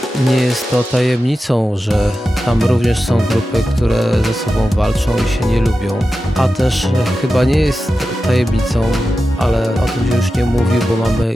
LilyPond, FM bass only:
\new Staff \with { instrumentName = "FM bass" } { \clef bass \time 4/4 \key cis \mixolydian \tempo 4 = 128 r1 | fis,,8 r16 fis,,16 r16 fis,,16 fis,8 r16 fis,,16 fis,8 fis,16 r16 fis,,16 cis,16 | fis,,8 r16 fis,16 r8 fis,,8 fis,,8 gis,,8 fis,,8 fis,,8~ | fis,,8 r16 fis,,16 r16 fis,,16 fis,8 r16 fis,,16 fis,8 fis,16 r16 fis,16 cis,16 |
fis,,8 r16 fis,16 r8 fis,8 fis,,8 fis,,16 fis,,8 gis,,16 cis,8 | fis,,8 r16 fis,,16 r16 fis,,16 fis,8 r16 fis,,16 fis,8 fis,16 r16 fis,,16 cis,16 | }